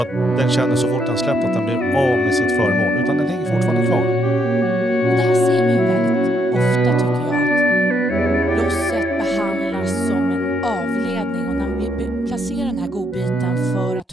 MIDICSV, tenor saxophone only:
0, 0, Header, 1, 2, 480
1, 0, Start_track
1, 0, Key_signature, 2, "minor"
1, 0, Tempo, 896861
1, 51, Time_signature, 4, 2, 24, 8
1, 533, Tempo, 816327
1, 1973, Tempo, 771208
1, 4373, Tempo, 793651
1, 5333, Tempo, 846262
1, 7733, Tempo, 890208
1, 8207, End_track
2, 0, Start_track
2, 0, Title_t, "Tenor saxophone"
2, 0, Program_c, 0, 66
2, 50, Note_on_c, 0, 62, 61
2, 534, Note_on_c, 0, 64, 59
2, 543, Note_off_c, 0, 62, 0
2, 1008, Note_on_c, 0, 66, 61
2, 1017, Note_off_c, 0, 64, 0
2, 1495, Note_on_c, 0, 62, 53
2, 1504, Note_off_c, 0, 66, 0
2, 1734, Note_on_c, 0, 66, 66
2, 1743, Note_off_c, 0, 62, 0
2, 2465, Note_on_c, 0, 67, 67
2, 2474, Note_off_c, 0, 66, 0
2, 2708, Note_on_c, 0, 66, 69
2, 2717, Note_off_c, 0, 67, 0
2, 3414, Note_off_c, 0, 66, 0
2, 3418, Note_on_c, 0, 64, 63
2, 3650, Note_on_c, 0, 66, 68
2, 3660, Note_off_c, 0, 64, 0
2, 3888, Note_off_c, 0, 66, 0
2, 3891, Note_on_c, 0, 66, 67
2, 4127, Note_on_c, 0, 62, 66
2, 4136, Note_off_c, 0, 66, 0
2, 4682, Note_off_c, 0, 62, 0
2, 4851, Note_on_c, 0, 64, 59
2, 5085, Note_on_c, 0, 67, 67
2, 5094, Note_off_c, 0, 64, 0
2, 5335, Note_on_c, 0, 64, 57
2, 5344, Note_off_c, 0, 67, 0
2, 5808, Note_off_c, 0, 64, 0
2, 5812, Note_on_c, 0, 61, 47
2, 7473, Note_off_c, 0, 61, 0
2, 8207, End_track
0, 0, End_of_file